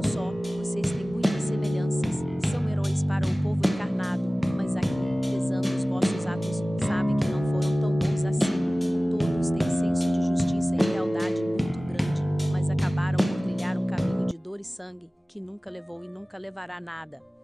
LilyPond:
<<
  \new Staff \with { instrumentName = "Fingered electric bass" } { \clef bass \time 6/8 \key g \dorian \tempo 4. = 50 bes,,4. d,4 f,,8 | g,,4. b,,4 b,,8 | c,4. a,,4 cis,8 | d,4. f,4 e,8 |
f,4. a,4 f,,8 | g,,4. b,,4 b,,8 | }
  \new DrumStaff \with { instrumentName = "Drums" } \drummode { \time 6/8 <hh bd>8 hh8 <hh bd sn>8 <hh sn>8 hh8 <hh bd>8 | <hh bd>8 hh8 <hh bd sn>8 <hh sn>8 hh8 <hh bd>8 | <hh bd>8 hh8 <hh sn>8 <hh sn>8 hh8 <hh bd>8 | <hh bd>8 hh8 <hh bd sn>8 <hh sn>8 hh8 <hh bd>8 |
<hh bd>8 hh8 <hh bd>8 <hh sn>8 <hh sn>8 <hh bd>8 | <hh bd>8 hh8 <hh bd sn>8 <hh sn>8 hh8 <hh bd>8 | }
>>